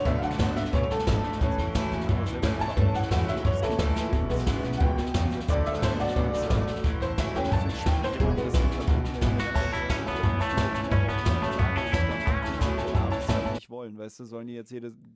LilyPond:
<<
  \new Staff \with { instrumentName = "Honky-tonk piano" } { \time 4/4 \key a \major \tempo 4 = 177 << { e''8 <f'' fis''>4 e''8 cis''8 a'4.~ | a'4. r2 <gis'' a''>8~ | <gis'' a''>8 fis''8 fis''8 e''8 cis''8 a'4. | r2 <fis'' g''>2 |
d''8 e''8 c''8 d''2 r8 | r8 c''8 e''8 g''8 <gis'' a''>4 g''8 c''8 | gis'8 r2. r8 | <cis'' e'' a''>8 <cis'' e'' a''>8 <cis'' e'' a''>8 <cis'' e'' a''>8 <cis'' e'' a''>8 <cis'' e'' a''>8 <cis'' e'' a''>8 <cis'' e'' a''>8 |
<cis'' e'' b''>8 <cis'' e'' a''>8 <cis'' e'' b''>8 <cis'' e'' a''>8 <cis'' e'' a''>8 <cis'' e'' a''>8 <cis'' e'' a''>8 <cis'' e'' a''>8 | <cis'' e'' a''>8 <cis'' e'' a''>8 <cis'' e'' a''>8 <cis'' e'' a''>8 <cis'' e'' a''>8 <cis'' e'' a''>8 <cis'' e'' a''>8 <cis'' e'' a''>8 | } \\ { r1 | r1 | r2 r8 e'4.~ | e'4. r2 r8 |
r1 | r1 | r1 | r1 |
r1 | r1 | } >> }
  \new Staff \with { instrumentName = "Honky-tonk piano" } { \time 4/4 \key a \major <fis a d'>8 r2. r8 | <e a cis'>4. r2 r8 | <e a cis'>4. r4 <e a cis'>8 r4 | r8 <e gis b>4. <e gis b>8 r4. |
r4. <fis a fis'>2~ <fis a fis'>8 | r4. <e a cis'>8 r2 | r8 <e gis b>8 r2. | r1 |
r1 | r1 | }
  \new Staff \with { instrumentName = "Clean electric guitar" } { \time 4/4 \key a \major r1 | r1 | r1 | r1 |
r1 | r1 | r2. r8 fis'8~ | fis'8 e'8 cis'8 b4 a4 a8 |
cis'8 b4 a8 b8 cis'8 e'4 | cis'4. r2 r8 | }
  \new Staff \with { instrumentName = "Steel-string acoustic guitar" } { \time 4/4 \key a \major << { r4 <d a d' fis'>8 <d' fis'>8 r2 | r4 <e a cis' e'>4 r4 <e a cis' e'>8 <cis' e'>8 | r4 <e a cis' e'>8 <cis' e'>8 r4 <e a cis' e'>4 | r4 <e gis b e'>8 <b e'>8 r2 |
r4 <d a d' fis'>8 <d' fis'>8 r2 | r4 <e a cis' e'>8 <cis' e'>8 r2 | r4 <e gis b e'>8 <b e'>8 r4 <e gis b e'>8 <b e'>8 | r4 <e a cis' e'>8 <cis' e'>8 r4 <e a cis' e'>8 <cis' e'>8 |
r4 <e a cis' e'>8 <cis' e'>8 r4 <e a cis' e'>4 | r4 <e a cis' e'>4 r4 <e a cis' e'>8 <cis' e'>8 | } \\ { d2 cis4 g,4 | a,2 e,2 | a,2 e,2 | e,2 b,4 cis4 |
d2 cis4 b,4 | a,2 g,4 fis,4 | e,2 b,2 | a,2 e,2 |
a,2 e,2 | a,2 e,2 | } >> }
  \new Staff \with { instrumentName = "Clean electric guitar" } { \clef bass \time 4/4 \key a \major <d a>8 <d a>8 <d b>8 <d b>8 <d a>8 <d a>8 <d a>8 <d a>8 | <a, e>8 <a, e>8 <a, fis>8 <a, fis>8 <a, e>8 <a, e>8 <a, e>8 <a, e>8 | <a, e>8 <a, e>8 <a, fis>8 <a, fis>8 <a, e>8 <a, e>8 <a, e>8 <a, e>8 | <e, b,>8 <e, b,>8 <e, cis>8 <e, cis>8 <e, b,>8 <e, b,>8 <e, b,>8 <e, b,>8 |
<d a>8 <d a>8 <d b>8 <d b>8 <d a>8 <d a>8 <d a>8 <d a>8 | <a, e>8 <a, e>8 <a, fis>8 <a, fis>8 <a, e>8 <a, e>8 <a, e>8 <a, e>8 | <e, b,>8 <e, b,>8 <e, cis>8 <e, cis>8 <e, b,>8 <e, b,>8 <e, b,>8 <e, b,>8 | <a, e>8 <a, e>8 <a, fis>8 <a, fis>8 <a, e>8 <a, e>8 <a, e>8 <a, e>8 |
<a, e>8 <a, e>8 <a, fis>8 <a, fis>8 <a, e>8 <a, e>8 <a, e>8 <a, e>8 | <a, e>8 <a, e>8 <a, fis>8 <a, fis>8 <a, e>8 <a, e>8 <a, e>8 <a, e>8 | }
  \new Staff \with { instrumentName = "Upright bass" } { \clef bass \time 4/4 \key a \major b,8 r8 a,8 r8 b,8 r8 gis,,8 r8 | a,,8 e,8 d,8 e,8 fis,8 r8 a,8 r8 | g,8 r8 e,8 r8 fis,8 r8 d,8 r8 | e,,8 b,,8 a,,8 b,,8 cis,8 r8 e,8 r8 |
d,8 r8 a,8 r8 b,8 r8 gis,,8 r8 | a,,8 e,8 d,8 e,8 fis,8 r8 dis,8 r8 | e,,8 r8 b,,8 r8 cis,8 r8 gis,,8 r8 | a,,8 e,8 d,8 e,8 fis,8 r8 a,8 r8 |
g,8 r8 e,8 r8 fis,8 r8 e,8 r8 | a,,8 e,8 d,8 e,8 fis,8 r8 a,8 r8 | }
  \new DrumStaff \with { instrumentName = "Drums" } \drummode { \time 4/4 <bd sn>8 sn16 sn16 <hhp bd sn>8 sn16 sn16 <bd sn>8 sn16 sn16 <hhp bd sn>8 sn16 sn16 | <bd sn>8 sn8 <hhp bd sn>8 sn16 sn16 <bd sn>8 sn8 <hhp bd sn>8 sn16 sn16 | <bd sn>8 sn16 sn16 <hhp bd sn>8 sn16 sn16 <bd sn>8 sn16 sn16 <hhp bd sn>8 sn8 | <bd sn>8 sn16 sn16 <hhp bd sn>8 sn16 sn16 bd8 sn16 sn16 <hhp bd sn>8 sn16 sn16 |
<bd sn>8 sn16 sn16 <hhp bd sn>8 sn16 sn16 <bd sn>8 sn16 sn16 <hhp bd sn>8 sn16 sn16 | <bd sn>8 sn8 <hhp bd sn>8 sn16 sn16 <bd sn>8 sn16 sn16 <hhp bd sn>8 sn16 sn16 | <bd sn>8 sn8 <hhp bd sn>8 sn16 sn16 <bd sn>8 sn16 sn16 <hhp bd sn>8 sn8 | <cymc bd sn>8 sn8 <hhp bd sn>8 sn16 sn16 <bd sn>8 sn16 sn16 <hhp bd sn>8 sn16 sn16 |
<bd sn>8 sn16 sn16 <hhp bd sn>8 sn16 sn16 <bd sn>8 sn16 sn16 <hhp bd sn>8 sn16 sn16 | <bd sn>8 sn16 sn16 <hhp bd sn>8 sn16 sn16 <bd sn>8 sn16 sn16 <hhp bd sn>8 sn16 sn16 | }
>>